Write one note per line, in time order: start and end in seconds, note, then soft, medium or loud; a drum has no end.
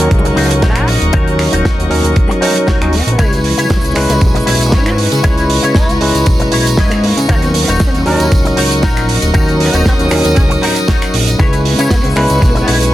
0.00 1.11 F#3 medium
0.00 1.11 C#4 medium
0.00 1.11 D#4 medium
0.00 1.12 A#4 loud
0.00 3.15 A#4 medium
0.00 3.15 D#5 medium
0.00 3.15 F#5 medium
0.00 3.15 C#6 medium
0.11 0.33 C#2 medium
0.11 kick loud
0.11 closed hi-hat medium
0.25 muted clean electric guitar stroke loud
0.25 closed hi-hat soft
0.36 0.64 C#2 medium
0.36 0.50 D#4 medium
0.36 0.51 F#4 medium
0.36 0.51 G#4 medium
0.36 open hi-hat medium
0.51 closed hi-hat medium
0.62 0.98 A#1 loud
0.62 0.88 D#4 medium
0.62 0.88 F#4 medium
0.62 0.89 C#5 medium
0.62 kick medium
0.62 snare loud
0.62 closed hi-hat medium
0.76 finger snap medium
0.76 closed hi-hat soft
0.88 open hi-hat medium
1.02 1.12 D#1 medium
1.02 closed hi-hat medium
1.13 1.49 D#2 loud
1.13 1.87 F#3 medium
1.13 1.88 C#4 medium
1.13 1.33 D#4 loud
1.13 1.88 D#4 medium
1.13 1.34 F#4 medium
1.13 1.88 A#4 loud
1.13 1.34 C#5 loud
1.13 kick loud
1.13 closed hi-hat medium
1.28 closed hi-hat soft
1.39 finger snap medium
1.39 open hi-hat loud
1.52 1.63 D#1 medium
1.52 1.90 D#4 medium
1.52 1.91 F#4 medium
1.52 1.91 C#5 medium
1.52 closed hi-hat medium
1.65 kick loud
1.65 snare loud
1.65 closed hi-hat medium
1.78 1.88 D#2 medium
1.78 closed hi-hat soft
1.90 2.02 D#2 medium
1.90 2.39 F#3 medium
1.90 2.39 C#4 medium
1.90 2.40 D#4 medium
1.90 2.40 A#4 medium
1.90 open hi-hat medium
2.04 2.14 D#2 loud
2.04 closed hi-hat medium
2.16 kick loud
2.16 closed hi-hat medium
2.29 muted clean electric guitar stroke loud
2.29 closed hi-hat soft
2.41 2.78 F#3 medium
2.41 2.78 C#4 medium
2.41 2.55 D#4 medium
2.41 2.78 D#4 medium
2.41 2.56 F#4 medium
2.41 2.78 A#4 medium
2.41 2.56 C#5 medium
2.41 open hi-hat loud
2.56 closed hi-hat medium
2.67 2.93 D#4 medium
2.67 2.93 F#4 medium
2.67 2.94 C#5 medium
2.67 kick medium
2.67 snare loud
2.67 closed hi-hat medium
2.81 3.02 D#1 medium
2.81 2.94 F#3 medium
2.81 2.94 C#4 medium
2.81 2.94 D#4 medium
2.81 2.94 D#5 medium
2.81 finger snap medium
2.81 closed hi-hat soft
2.93 open hi-hat medium
3.07 3.17 A#1 medium
3.07 closed hi-hat medium
3.18 3.54 C#2 loud
3.18 3.93 G#3 medium
3.18 3.93 C#4 medium
3.18 3.38 E4 loud
3.18 3.93 E4 medium
3.18 7.25 E4 medium
3.18 3.39 B4 loud
3.18 7.26 B4 medium
3.18 3.94 B4 medium
3.18 3.39 C#5 loud
3.18 5.22 G#5 medium
3.18 9.31 C#6 medium
3.18 kick loud
3.18 closed hi-hat medium
3.18 tambourine medium
3.33 closed hi-hat soft
3.33 tambourine soft
3.44 open hi-hat loud
3.58 3.68 C#3 medium
3.58 3.96 E4 medium
3.58 3.96 B4 medium
3.58 3.96 C#5 medium
3.58 closed hi-hat medium
3.58 tambourine medium
3.70 kick loud
3.70 snare loud
3.70 closed hi-hat medium
3.70 tambourine medium
3.84 3.94 C#2 medium
3.84 closed hi-hat soft
3.84 tambourine soft
3.95 4.07 C#2 medium
3.95 5.21 G#3 medium
3.95 5.21 C#4 medium
3.95 5.21 E4 medium
3.95 5.22 B4 loud
3.95 finger snap medium
3.95 open hi-hat loud
4.09 4.19 C#2 loud
4.09 closed hi-hat medium
4.09 tambourine medium
4.21 4.43 B1 medium
4.21 kick loud
4.21 closed hi-hat medium
4.21 tambourine medium
4.34 muted clean electric guitar stroke loud
4.34 closed hi-hat soft
4.34 tambourine soft
4.46 4.74 B1 medium
4.46 4.61 E4 medium
4.46 4.61 B4 medium
4.46 4.62 E5 medium
4.46 open hi-hat loud
4.61 closed hi-hat medium
4.61 tambourine medium
4.72 5.08 G#2 loud
4.72 4.98 E4 medium
4.72 4.99 B4 medium
4.72 4.99 C#5 medium
4.72 kick loud
4.72 snare loud
4.72 closed hi-hat medium
4.72 tambourine medium
4.86 finger snap medium
4.86 closed hi-hat soft
4.86 tambourine soft
4.98 open hi-hat loud
5.12 5.22 C#3 medium
5.12 closed hi-hat medium
5.12 tambourine medium
5.23 5.59 C#2 loud
5.23 5.98 G#3 medium
5.23 5.98 C#4 medium
5.23 5.43 E4 loud
5.23 5.98 E4 medium
5.23 5.44 B4 loud
5.23 5.99 B4 loud
5.23 5.44 C#5 loud
5.23 7.28 A#5 medium
5.23 kick loud
5.23 closed hi-hat medium
5.23 tambourine medium
5.38 closed hi-hat soft
5.38 tambourine soft
5.50 open hi-hat loud
5.63 5.73 C#3 medium
5.63 6.01 E4 medium
5.63 6.01 B4 medium
5.63 6.02 C#5 medium
5.63 closed hi-hat medium
5.63 tambourine medium
5.75 kick loud
5.75 snare loud
5.75 closed hi-hat medium
5.75 tambourine medium
5.89 5.99 C#2 loud
5.89 closed hi-hat soft
5.89 tambourine soft
6.00 6.12 C#2 medium
6.00 7.26 G#3 medium
6.00 7.26 C#4 medium
6.00 7.27 E4 medium
6.00 7.27 B4 medium
6.00 open hi-hat loud
6.15 6.24 C#2 loud
6.15 closed hi-hat medium
6.15 tambourine medium
6.26 6.48 B1 medium
6.26 kick loud
6.26 closed hi-hat medium
6.26 tambourine medium
6.40 muted clean electric guitar stroke loud
6.40 closed hi-hat soft
6.40 tambourine soft
6.52 6.80 B1 medium
6.52 6.66 E4 medium
6.52 6.66 B4 medium
6.52 6.67 C#5 medium
6.52 open hi-hat loud
6.67 closed hi-hat medium
6.67 tambourine medium
6.77 7.13 G#2 loud
6.77 7.03 E4 medium
6.77 7.04 B4 medium
6.77 7.04 D#5 medium
6.77 kick loud
6.77 snare loud
6.77 closed hi-hat medium
6.91 finger snap medium
6.91 closed hi-hat soft
6.91 tambourine soft
7.04 open hi-hat medium
7.17 7.27 C#3 medium
7.17 closed hi-hat medium
7.17 tambourine medium
7.28 7.65 D#2 loud
7.28 8.03 F#3 medium
7.28 8.03 C#4 medium
7.28 7.49 D#4 loud
7.28 8.04 D#4 medium
7.28 7.49 F#4 loud
7.28 11.35 A#4 medium
7.28 8.04 A#4 medium
7.28 7.50 C#5 loud
7.28 11.36 D#5 medium
7.28 11.35 F#5 medium
7.28 kick loud
7.28 closed hi-hat medium
7.28 tambourine medium
7.42 closed hi-hat soft
7.42 tambourine soft
7.54 open hi-hat loud
7.68 7.78 D#1 medium
7.68 8.06 D#4 medium
7.68 8.06 F#4 medium
7.68 8.07 C#5 medium
7.68 closed hi-hat medium
7.68 tambourine medium
7.80 kick loud
7.80 snare loud
7.80 closed hi-hat medium
7.80 tambourine medium
7.94 8.04 D#2 medium
7.94 closed hi-hat soft
7.94 tambourine soft
8.05 8.17 D#2 medium
8.05 9.31 F#3 medium
8.05 9.31 C#4 medium
8.05 9.32 D#4 medium
8.05 9.32 A#4 loud
8.05 open hi-hat medium
8.20 8.30 D#2 loud
8.20 closed hi-hat medium
8.20 tambourine medium
8.32 8.53 C#2 medium
8.32 kick loud
8.32 closed hi-hat medium
8.32 tambourine medium
8.45 muted clean electric guitar stroke loud
8.45 closed hi-hat soft
8.45 tambourine soft
8.57 8.85 C#2 medium
8.57 8.71 D#4 medium
8.57 8.71 F#4 medium
8.57 8.72 C#5 medium
8.57 open hi-hat loud
8.71 closed hi-hat medium
8.71 tambourine medium
8.82 9.19 A#1 loud
8.82 9.08 D#4 medium
8.82 9.09 F#4 medium
8.82 9.09 A#4 medium
8.82 kick loud
8.82 snare loud
8.82 closed hi-hat medium
8.82 tambourine medium
8.97 finger snap medium
8.97 closed hi-hat soft
8.97 tambourine soft
9.09 open hi-hat loud
9.22 9.32 D#1 medium
9.22 closed hi-hat medium
9.22 tambourine medium
9.34 9.70 D#2 loud
9.34 10.08 F#3 medium
9.34 10.08 C#4 medium
9.34 9.54 D#4 loud
9.34 10.09 D#4 medium
9.34 9.54 F#4 loud
9.34 10.09 A#4 medium
9.34 9.55 C#5 loud
9.34 11.38 D#6 medium
9.34 kick loud
9.34 closed hi-hat medium
9.34 tambourine medium
9.48 closed hi-hat soft
9.48 tambourine soft
9.60 open hi-hat loud
9.73 9.83 D#1 medium
9.73 10.11 D#4 medium
9.73 10.11 F#4 medium
9.73 10.12 C#5 medium
9.73 closed hi-hat medium
9.73 tambourine medium
9.86 kick loud
9.86 snare loud
9.86 closed hi-hat medium
9.86 tambourine medium
9.99 10.09 D#2 medium
9.99 closed hi-hat soft
9.99 tambourine soft
10.10 10.23 D#2 medium
10.10 11.36 F#3 medium
10.10 11.37 C#4 medium
10.10 11.37 D#4 medium
10.10 11.37 A#4 medium
10.10 finger snap medium
10.10 open hi-hat loud
10.25 10.35 D#2 loud
10.25 closed hi-hat medium
10.25 tambourine medium
10.36 10.58 C#2 medium
10.36 kick loud
10.36 closed hi-hat medium
10.36 tambourine medium
10.50 muted clean electric guitar stroke loud
10.50 closed hi-hat soft
10.50 tambourine soft
10.62 10.76 D#4 medium
10.62 10.77 F#4 medium
10.62 10.77 A#4 medium
10.62 open hi-hat loud
10.76 closed hi-hat medium
10.76 tambourine medium
10.88 11.14 D#4 medium
10.88 11.14 F#4 medium
10.88 11.14 C#5 medium
10.88 kick loud
10.88 snare loud
10.88 closed hi-hat medium
10.88 tambourine medium
11.02 finger snap medium
11.02 closed hi-hat soft
11.02 tambourine soft
11.14 11.35 A#1 medium
11.14 open hi-hat loud
11.28 closed hi-hat medium
11.28 tambourine medium
11.38 11.75 C#2 loud
11.38 12.13 G#3 medium
11.38 12.13 C#4 medium
11.38 11.59 E4 loud
11.38 12.93 E4 medium
11.38 12.14 E4 medium
11.38 12.93 B4 medium
11.38 11.59 B4 loud
11.38 12.14 B4 medium
11.38 11.60 C#5 loud
11.38 12.93 G#5 medium
11.38 12.93 C#6 medium
11.38 kick loud
11.38 closed hi-hat medium
11.38 tambourine medium
11.53 closed hi-hat soft
11.53 tambourine soft
11.65 open hi-hat loud
11.78 11.88 C#3 medium
11.78 12.16 E4 medium
11.78 12.17 B4 medium
11.78 12.17 C#5 loud
11.78 closed hi-hat medium
11.78 tambourine medium
11.91 kick loud
11.91 snare loud
11.91 closed hi-hat medium
11.91 tambourine medium
12.04 12.14 C#2 medium
12.04 closed hi-hat soft
12.04 tambourine soft
12.15 12.28 C#2 medium
12.15 12.93 G#3 medium
12.15 12.93 C#4 medium
12.15 12.93 E4 medium
12.15 12.93 B4 loud
12.15 finger snap medium
12.15 open hi-hat medium
12.30 12.40 C#2 loud
12.30 closed hi-hat medium
12.30 tambourine medium
12.42 12.63 B1 medium
12.42 kick loud
12.42 closed hi-hat medium
12.42 tambourine medium
12.55 muted clean electric guitar stroke loud
12.55 closed hi-hat soft
12.55 tambourine soft
12.67 12.93 B1 medium
12.67 12.81 E4 medium
12.67 12.82 B4 medium
12.67 12.82 C#5 medium
12.67 open hi-hat loud
12.81 closed hi-hat medium
12.81 tambourine medium